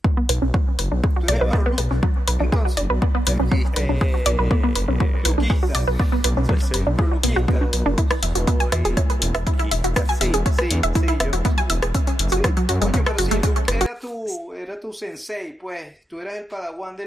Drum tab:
HH |--o---o---o---o-|--o---o---o---o-|--o---o---o---o-|--o---o---o---o-|
SD |----------------|----------------|----------------|----------------|
BD |o---o---o---o---|o---o---o---o---|o---o---o---o---|o---o---o---o---|

HH |xxoxxxoxxxoxxxox|xxoxxxoxxxoxxxox|xxoxxxoxxxoxxxox|
SD |-r----r----r----|r----r----r----r|----r----r----r-|
BD |o---o---o---o---|o---o---o---o---|o---o---o---o---|